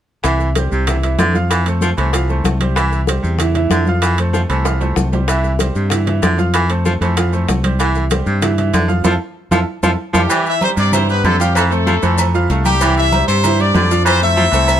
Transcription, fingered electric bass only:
0.24 0.68 C2 medium
0.72 1.16 C2 medium
1.19 1.92 F2 medium
1.98 2.42 C2 loud
2.45 3.18 C2 medium
3.24 3.68 E2 medium
3.70 4.44 F2 medium
4.49 4.93 C2 medium
4.96 5.70 C2 medium
5.75 6.19 G2 medium
6.23 6.96 F2 medium
7.01 7.45 F2 medium
7.48 8.21 C2 medium
8.26 8.70 G2 medium
8.73 9.03 F2 loud
9.05 9.17 F2 loud
9.51 9.63 F2 medium
9.83 9.95 F2 loud
10.14 10.26 F2 medium
10.77 11.21 G2 medium
11.24 11.97 F2 loud
12.03 12.46 F2 medium
12.50 13.22 C2 loud
13.28 13.71 G2 medium
13.75 14.47 F2 loud
14.52 14.80 C2 medium

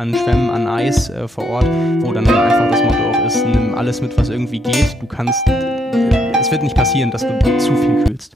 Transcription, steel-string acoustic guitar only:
0.00 0.28 G2 medium
0.13 0.95 F4 medium
0.34 0.93 D3 medium
0.78 0.95 D4 medium
0.97 1.57 D3 medium
1.40 2.23 F#4 medium
1.61 2.05 E3 medium
2.05 2.26 F#3 medium
2.26 2.86 G2 medium
2.26 2.88 D3 medium
2.26 3.33 B3 medium
2.26 2.89 D4 medium
2.26 4.83 F4 medium
2.90 3.50 D3 medium
2.90 4.63 D4 medium
3.34 4.64 B3 medium
3.55 4.15 G2 medium
4.19 4.79 D3 medium
4.65 4.73 B3 medium
4.73 4.83 D4 soft
4.83 5.43 C3 medium
5.46 6.08 E3 medium
5.46 7.20 C4 medium
5.93 7.40 A#3 medium
6.11 6.72 G2 medium
6.77 7.37 E3 medium
7.21 7.39 C4 medium
7.43 8.03 G2 medium
7.43 8.04 D3 medium
7.43 8.08 B3 medium
7.43 8.06 D4 medium
7.43 8.08 F4 medium

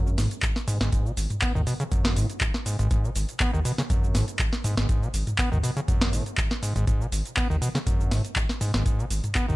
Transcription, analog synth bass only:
0.00 0.26 G#1 medium
0.43 0.52 G#1 loud
0.81 0.89 G#1 medium
1.17 1.27 G#1 loud
1.55 1.64 D#2 loud
1.92 2.24 G#1 medium
2.41 2.51 G#1 loud
2.79 2.88 G#1 medium
3.16 3.25 G#1 loud
3.53 3.62 D#2 loud
3.90 4.22 G#1 medium
4.40 4.49 G#1 loud
4.77 4.86 G#1 medium
5.14 5.24 G#1 loud
5.52 5.60 D#2 medium
5.88 6.21 G#1 medium
6.38 6.47 G#1 loud
6.76 6.84 G#1 medium
7.12 7.22 G#1 loud
7.50 7.59 D#2 medium
7.87 8.19 G#1 medium
8.36 8.46 G#1 loud
8.74 8.83 G#1 medium
9.10 9.20 G#1 loud
9.48 9.56 D#2 medium

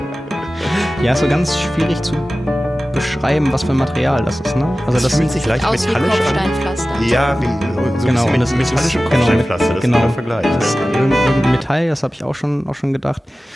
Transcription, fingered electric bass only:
0.47 0.94 E2 medium
0.97 1.74 D2 medium
1.79 2.26 A1 medium
2.30 3.07 B1 medium
3.12 3.59 D2 medium
3.62 4.40 E2 medium
4.45 4.76 B1 medium
4.78 4.94 A1 medium
4.94 5.72 B1 medium
5.78 6.24 F#2 medium
6.27 7.05 C#2 medium
7.11 7.42 C#2 medium
7.44 7.60 E2 medium
7.61 8.39 F#2 medium
8.44 8.90 C#2 medium
8.94 9.25 E2 loud
9.27 9.40 E2 medium
9.60 9.73 E2 loud
9.93 10.06 E2 medium
10.43 10.56 E2 medium
11.10 11.56 B1 medium

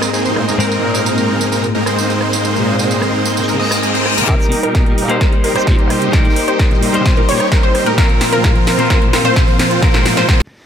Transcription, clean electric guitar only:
0.00 0.56 G#2 medium
0.00 0.56 G#3 medium
0.00 0.57 C4 medium
0.00 0.57 D#4 medium
0.00 0.57 A#4 medium
0.58 4.25 G#2 medium
0.58 4.26 G#3 medium
0.58 4.26 C4 medium
0.58 4.26 D#4 medium
0.58 4.26 A#4 medium
4.27 5.06 G3 medium
4.27 5.06 A#3 medium
4.27 5.07 D#4 medium
4.27 5.07 A#4 medium
5.08 6.10 G3 medium
5.08 6.10 A#3 medium
5.08 6.11 D#4 medium
5.08 6.11 C5 medium
6.12 6.91 G3 medium
6.12 6.91 A#3 medium
6.12 6.91 D#4 medium
6.12 6.92 A#4 medium
6.93 7.95 G3 medium
6.93 7.95 A#3 medium
6.93 7.95 D#4 medium
6.93 7.96 C5 medium
7.97 8.75 A#2 medium
7.97 8.76 F3 medium
7.97 8.76 A#3 medium
7.97 8.76 C4 medium
7.97 8.77 A#4 medium
8.77 9.79 A#2 medium
8.77 9.79 F3 medium
8.77 9.80 A#3 medium
8.77 9.80 C4 medium
8.77 9.80 C5 medium
9.81 10.42 A#2 medium
9.81 10.42 F3 medium
9.81 10.42 A#3 medium
9.81 10.42 C4 medium
9.81 10.42 A#4 medium

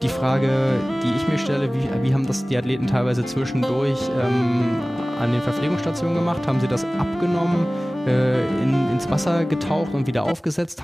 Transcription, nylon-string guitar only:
0.00 0.25 F3 medium
0.00 0.25 C4 medium
0.00 0.26 E4 medium
0.29 1.05 D3 medium
0.29 0.54 G3 medium
0.29 0.54 A#3 soft
0.29 0.54 E4 soft
0.68 1.06 G3 medium
0.68 1.06 A#3 soft
0.68 1.07 E4 medium
1.07 1.83 D3 medium
1.26 1.82 G3 medium
1.26 1.82 A#3 medium
1.26 1.82 E4 medium
1.85 2.61 D3 medium
1.85 2.10 G3 medium
1.85 2.10 A#3 medium
1.85 2.10 E4 medium
2.24 2.80 G3 medium
2.24 2.80 A#3 soft
2.24 2.80 E4 medium
2.62 3.39 D3 medium
2.83 3.19 G3 medium
2.83 3.19 A#3 medium
2.83 3.19 E4 medium
3.22 3.77 A3 medium
3.22 3.78 C4 medium
3.22 3.78 F4 medium
3.41 4.17 D3 medium
4.00 4.55 A3 medium
4.00 4.55 C4 medium
4.00 4.56 F4 medium
4.19 4.95 A2 medium
4.59 4.95 A3 soft
4.59 4.95 C4 medium
4.59 4.95 F4 medium
4.97 5.74 D3 medium
4.97 5.36 A3 soft
4.97 5.36 C4 medium
4.97 5.37 F4 medium
5.56 6.12 A3 medium
5.56 6.12 C4 medium
5.56 6.12 F4 medium
5.74 6.51 A2 medium
6.14 6.40 A3 medium
6.14 6.40 C4 medium
6.14 6.40 F4 medium
6.53 7.30 D3 medium
6.53 6.79 G3 soft
6.53 6.79 A3 soft
6.53 6.79 D4 medium
6.93 7.48 G3 soft
6.93 7.49 A3 medium
6.93 7.49 D4 medium
7.31 8.08 D3 medium
7.51 8.07 G3 medium
7.51 8.07 A3 medium
7.51 8.07 D4 medium
8.09 8.86 D3 medium
8.09 8.46 G3 soft
8.09 8.46 A3 soft
8.09 8.46 D4 soft
8.48 9.05 G3 medium
8.48 9.05 A3 medium
8.48 9.05 D4 medium
8.88 9.65 D3 medium
9.07 9.63 G3 medium
9.07 9.63 A3 medium
9.07 9.64 D4 medium
9.66 10.32 D3 medium
9.66 10.22 G3 soft
9.66 10.22 A#3 medium
9.66 10.22 E4 medium
10.24 10.32 G3 medium
10.24 10.32 A#3 medium
10.24 10.32 E4 medium

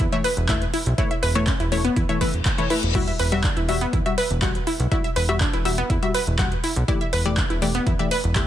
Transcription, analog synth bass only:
0.37 0.67 E1 loud
0.86 0.94 B1 loud
1.23 1.53 E1 loud
1.60 1.90 E1 medium
1.96 2.05 E2 medium
2.34 2.41 E1 medium
2.83 3.12 E1 medium
3.19 3.49 E1 loud
3.57 3.86 E1 medium
3.93 4.01 E2 medium
4.30 4.60 E1 loud
4.80 4.87 B1 loud
5.16 5.46 E1 loud
5.53 5.83 E1 medium
5.90 5.98 E2 medium
6.27 6.57 E1 loud
6.76 6.84 B1 loud
7.13 7.43 E1 loud
7.50 7.80 E1 medium
7.87 7.95 E2 medium
8.24 8.47 E1 loud

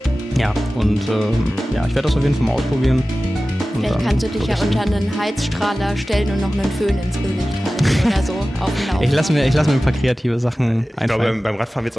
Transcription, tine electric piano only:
0.05 0.42 A#3 medium
0.05 0.42 D4 medium
0.05 0.43 D#4 medium
0.05 0.43 F4 medium
0.05 0.53 D5 medium
0.55 0.93 A#3 medium
0.55 0.93 D4 medium
0.55 0.93 D#4 medium
0.55 0.93 G4 medium
1.07 1.44 A#3 medium
1.07 1.44 D4 medium
1.07 1.44 D#4 medium
1.07 1.44 F4 medium
1.59 1.95 A#3 medium
1.59 1.95 D4 medium
1.59 1.95 D#4 medium
1.59 1.95 F4 medium
2.08 2.45 A3 medium
2.08 2.45 C#4 medium
2.08 2.45 D4 medium
2.08 2.45 E4 loud
2.59 2.96 A3 medium
2.59 2.96 C#4 medium
2.59 2.96 D4 medium
2.59 2.96 E4 medium
2.59 2.85 D5 medium
2.86 3.33 E5 medium
3.09 3.46 A3 medium
3.09 3.46 C#4 medium
3.09 3.46 D4 medium
3.09 3.46 E4 medium
3.35 3.82 F#5 medium
3.60 3.97 A3 medium
3.60 3.97 C#4 medium
3.60 3.97 D4 medium
3.60 3.97 E4 medium
3.87 4.11 D5 medium
4.11 4.48 A3 medium
4.11 4.47 C#4 medium
4.11 4.48 D4 medium
4.11 4.48 E4 medium
4.11 4.59 E5 medium
4.61 4.98 A3 medium
4.61 4.98 C#4 medium
4.61 4.98 D4 medium
4.61 4.98 E4 medium
5.11 5.48 A3 medium
5.11 5.48 C#4 medium
5.11 5.48 D4 medium
5.11 5.48 E4 medium
5.62 5.99 A3 medium
5.62 5.99 C#4 medium
5.62 5.99 D4 medium
5.62 5.99 E4 medium
6.12 6.50 A#3 medium
6.12 6.50 D4 medium
6.12 6.49 D#4 medium
6.12 6.50 F4 medium
6.60 7.00 A#3 medium
6.60 7.00 D4 medium
6.60 7.00 D#4 medium
6.60 7.00 F4 medium
6.60 6.63 D5 soft
6.64 6.89 D#5 medium
6.90 7.37 F5 medium
7.14 7.51 A#3 medium
7.14 7.51 D4 medium
7.14 7.51 D#4 medium
7.14 7.51 G4 medium
7.38 7.86 F5 medium
7.64 8.01 A#3 medium
7.64 8.02 D4 medium
7.64 8.01 D#4 medium
7.64 8.02 F4 medium
8.15 8.52 A#3 medium
8.15 8.52 D4 medium
8.15 8.52 D#4 medium
8.15 8.52 F4 medium
8.66 9.03 A#3 medium
8.66 9.03 D4 medium
8.66 9.03 D#4 medium
8.66 9.03 G4 medium
8.66 8.90 D#5 medium
8.92 9.39 F5 medium
9.17 9.54 A#3 medium
9.17 9.53 D4 medium
9.17 9.54 D#4 medium
9.17 9.54 F4 medium
9.43 9.90 F5 medium
9.66 10.03 A#3 medium
9.66 10.03 D4 medium
9.66 10.03 D#4 medium
9.66 10.03 G4 medium

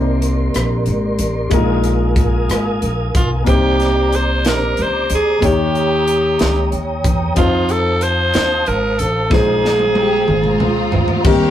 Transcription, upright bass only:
0.00 0.50 C2 medium
0.54 0.84 A#1 medium
0.87 1.17 G#1 medium
1.19 1.49 A1 medium
1.52 2.45 A#1 medium
2.49 2.79 G#1 medium
2.83 3.12 A#1 medium
3.15 3.44 B1 medium
3.48 4.46 C2 medium
4.46 4.75 A#1 medium
4.79 5.08 C#2 medium
5.10 5.40 D2 medium
5.43 6.35 D#2 medium
6.41 6.70 C#2 medium
6.73 7.02 D#2 medium
7.05 7.34 E2 medium
7.37 8.30 F2 medium
8.35 8.64 D#2 medium
8.68 8.97 G#1 medium
9.00 9.29 A1 medium
9.31 10.24 A#1 medium
10.28 10.58 G#1 medium
10.61 10.91 C#2 medium
10.95 11.23 D2 medium
11.25 11.50 D#2 loud

